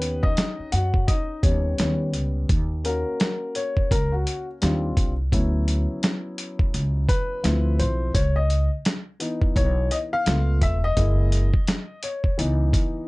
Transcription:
Already playing: upright bass D#2, upright piano B3 C#4 G4 B4
0.02 closed hi-hat
0.23 upright piano D#4 D#5, kick
0.37 snare, closed hi-hat
0.59 muted upright bass stroke
0.72 upright bass F#2, upright piano F#4 F#5, closed hi-hat
0.94 kick
1.08 upright piano D#4 D#5, kick, closed hi-hat
1.43 upright bass D#2, upright piano G3 B3 C#4 C#5, kick, closed hi-hat
1.78 upright bass D#2, upright piano G3 B3 C#4, snare, closed hi-hat
2.14 upright bass C#2, closed hi-hat
2.49 upright bass D#2, kick, closed hi-hat
2.84 upright piano A#3 C#4 F#4 A#4, closed hi-hat
3.20 snare, closed hi-hat
3.55 upright piano C#5, closed hi-hat
3.77 kick
3.91 upright bass C#2, upright piano A#4, kick, closed hi-hat
4.12 upright piano F#4
4.27 closed hi-hat
4.61 upright bass D#2, upright piano G3 C4 D4 F4, snare, closed hi-hat
4.97 upright bass C2, kick, closed hi-hat
5.32 upright bass D2, upright piano F#3 B3 C#4 E4, kick, closed hi-hat
5.68 closed hi-hat
6.03 snare, closed hi-hat
6.38 closed hi-hat
6.59 kick
6.74 upright bass C#2, closed hi-hat
7.09 upright piano B4, kick, closed hi-hat
7.43 upright bass D2, upright piano F3 C4 E4, snare, closed hi-hat
7.79 upright bass B1, upright piano C5, closed hi-hat
8.15 upright bass C#2, upright piano C#5, kick, closed hi-hat
8.36 upright piano D#5
8.50 closed hi-hat
8.85 snare, closed hi-hat
9.20 upright piano E3 B3 D#4, closed hi-hat
9.42 kick
9.56 upright bass B1, upright piano C#5, kick, closed hi-hat
9.91 upright piano D#5, closed hi-hat
10.13 upright piano F5
10.26 upright bass C#2, upright piano A3 B3 F4, snare, closed hi-hat
10.62 upright bass E1, upright piano E5, kick, closed hi-hat
10.84 upright piano D#5
10.97 upright bass F#1, upright piano G#3 A#3 E4, kick, closed hi-hat
11.32 closed hi-hat
11.54 kick
11.67 snare, closed hi-hat
12.03 upright piano C#5, closed hi-hat
12.24 kick
12.38 upright bass C#2, upright piano E3 B3 D#4, closed hi-hat
12.73 kick, closed hi-hat

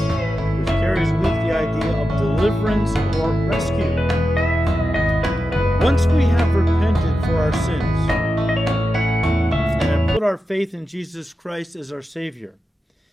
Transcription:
Already playing: steel-string acoustic guitar E3 A3 C#4, five-string banjo E3 E4, upright piano C#4 A4 E5, electric slide guitar C#5
0.09 fingered electric bass A1, steel-string acoustic guitar A2, five-string banjo A3, cajon bass
0.24 electric slide guitar B4
0.37 fingered electric bass G#1, steel-string acoustic guitar A3, five-string banjo E4
0.66 fingered electric bass F#1, steel-string acoustic guitar E3, five-string banjo C#4, electric slide guitar E5, cajon slap
0.96 fingered electric bass G#1, five-string banjo E4, electric slide guitar F#5
1.22 fingered electric bass A1, steel-string acoustic guitar A2, five-string banjo E3 E4, upright piano C#4 A4 E5, electric slide guitar E5, cajon bass
1.52 fingered electric bass A1, steel-string acoustic guitar A3, five-string banjo C#4
1.81 fingered electric bass G#1, steel-string acoustic guitar E3, five-string banjo E4, cajon slap
2.10 fingered electric bass G#1, steel-string acoustic guitar C#4, five-string banjo C#4
2.38 fingered electric bass A1, steel-string acoustic guitar A2, five-string banjo A3, cajon bass
2.67 fingered electric bass G#1, steel-string acoustic guitar A3, five-string banjo E4
2.95 fingered electric bass F#1, steel-string acoustic guitar E3, five-string banjo B3, cajon slap
3.13 five-string banjo C#4
3.23 fingered electric bass G#1, five-string banjo E4
3.51 fingered electric bass E1, steel-string acoustic guitar E2, five-string banjo E3, upright piano B3 E4 G#4 E5, electric slide guitar C#5, cajon bass
3.81 five-string banjo G#3, steel-string acoustic guitar G#3
3.97 electric slide guitar B4
4.09 steel-string acoustic guitar E3, five-string banjo B3, cajon slap
4.37 steel-string acoustic guitar B3, five-string banjo E4, electric slide guitar E5
4.67 fingered electric bass B1, steel-string acoustic guitar E2, five-string banjo G#3, cajon bass
4.80 electric slide guitar D#5
4.94 fingered electric bass G#1, five-string banjo B3, electric slide guitar D#5
5.23 fingered electric bass B1, steel-string acoustic guitar E3, five-string banjo E4, electric slide guitar B4, cajon slap
5.52 fingered electric bass F#1, steel-string acoustic guitar G#3, five-string banjo B3, electric slide guitar B4
5.80 fingered electric bass E1, steel-string acoustic guitar E2, five-string banjo E3, upright piano B3 E4 G#4 E5, electric slide guitar B4, cajon bass
6.10 five-string banjo G#3, steel-string acoustic guitar G#3
6.38 steel-string acoustic guitar E3, five-string banjo B3, cajon slap
6.67 steel-string acoustic guitar B3, five-string banjo E4
6.95 fingered electric bass B1, steel-string acoustic guitar E2, five-string banjo G#3, cajon bass
7.23 fingered electric bass G#1, five-string banjo B3
7.52 fingered electric bass B1, steel-string acoustic guitar E3, five-string banjo E4, cajon slap
7.80 fingered electric bass G#1, steel-string acoustic guitar G#3, five-string banjo B3
8.08 fingered electric bass A1, steel-string acoustic guitar A2, five-string banjo E3, upright piano C#4 E4 A4 C#5, electric slide guitar D#5, cajon bass
8.37 five-string banjo A3, steel-string acoustic guitar A3
8.49 electric slide guitar D#5
8.57 electric slide guitar C#5
8.66 steel-string acoustic guitar E3, five-string banjo C#4, cajon slap
8.94 steel-string acoustic guitar C#4, five-string banjo E4, electric slide guitar F#5
9.23 fingered electric bass E2, steel-string acoustic guitar A2, five-string banjo A3, cajon bass
9.51 fingered electric bass C#2, five-string banjo C#4, electric slide guitar E5
9.80 fingered electric bass E2, steel-string acoustic guitar E3, five-string banjo E4, electric slide guitar C#5, cajon slap
10.08 fingered electric bass G#1, steel-string acoustic guitar A3, five-string banjo B3, electric slide guitar C#5

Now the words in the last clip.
which carries with it the idea of deliverance or rescue. Once we have repented for our sins and have put our faith in Jesus Christ as our Savior,